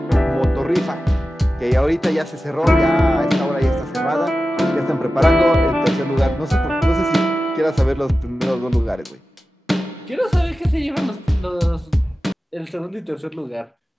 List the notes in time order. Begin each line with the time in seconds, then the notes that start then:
Already playing: D3 A3 C4 E4 F4
0.09 E3 B3 D4, kick, closed hi-hat
0.14 G4 E5
0.44 kick
0.75 snare, closed hi-hat
1.07 kick, snare, closed hi-hat
1.40 kick, closed hi-hat
1.71 kick, closed hi-hat
2.03 snare, closed hi-hat
2.63 D3 A3 C4
2.67 F3 E4, kick, closed hi-hat
2.99 kick
3.17 D4
3.31 snare, closed hi-hat
3.62 C4, kick, closed hi-hat
3.95 B3, closed hi-hat
4.14 D4
4.27 E4, closed hi-hat
4.57 D3 A3 C4 E4 F4, snare, closed hi-hat
5.20 E3 B3 D4 E4, kick, closed hi-hat
5.25 G4 E5
5.54 kick
5.72 D4
5.86 snare, closed hi-hat
6.17 C4, kick, snare, closed hi-hat
6.50 B3, kick, closed hi-hat
6.69 D4
6.81 E4, kick, closed hi-hat
7.14 snare, closed hi-hat
7.77 kick, closed hi-hat
8.10 kick
8.41 snare, closed hi-hat
8.73 kick, closed hi-hat
9.05 closed hi-hat
9.37 closed hi-hat
9.69 snare, closed hi-hat
10.33 kick, closed hi-hat
10.65 kick
10.97 snare, closed hi-hat
11.28 kick, snare, closed hi-hat
11.61 kick, closed hi-hat
11.93 kick, closed hi-hat
12.25 snare, closed hi-hat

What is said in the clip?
motorrifa, que ahorita ya se cerró, ya a esta hora ya está cerrada, ya están preparando el tercer lugar. No sé por, no sé si quieras saber los primeros dos lugares, güey. Quiero saber qué se llevan los, los- el segundo y tercer lugar.